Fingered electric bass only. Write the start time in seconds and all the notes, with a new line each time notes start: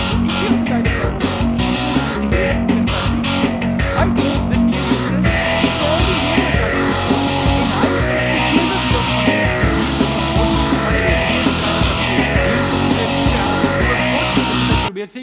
0.12 F#1
0.30 F#1
0.48 F#1
0.67 F#1
0.86 F#1
1.03 F#1
1.21 F#1
1.41 F#1
1.58 B1
1.77 B1
1.94 C#2
2.14 C#2
2.32 F#1
2.50 F#1
2.69 F#1
2.87 F#1
3.06 F#1
3.25 F#1
3.42 F#1
3.60 F#1
3.80 F#1
3.98 F#1
4.15 F#1
4.35 F#1
4.53 F#1
4.71 C#2
4.89 B1
5.08 B1
5.26 E1
5.45 E1
5.63 E1
5.82 E1
5.99 E1
6.17 E1
6.36 C#2
6.54 F#1
6.73 F#1
6.91 F#1
7.10 F#1
7.28 F#1
7.46 F#1
7.64 F#1
7.83 F#1
8.00 B1
8.18 B1
8.38 B1
8.55 B1
8.72 B1
8.91 B1
9.09 B1
9.27 G#2
9.45 B1
9.63 C#2
9.83 C#2
10.01 C#2
10.19 C#2
10.36 C#2
10.54 C#2
10.73 C#2
10.90 F#2
11.08 E1
11.27 E1
11.46 E1
11.64 E1
11.81 E1
12.00 E1
12.19 C#2
12.35 F#1
12.53 F#1
12.73 F#1
12.91 F#1
13.09 F#1
13.26 F#1
13.45 F#1
13.63 F#1
13.81 B1
13.98 B1
14.18 B1
14.34 B1
14.52 B1
14.72 B1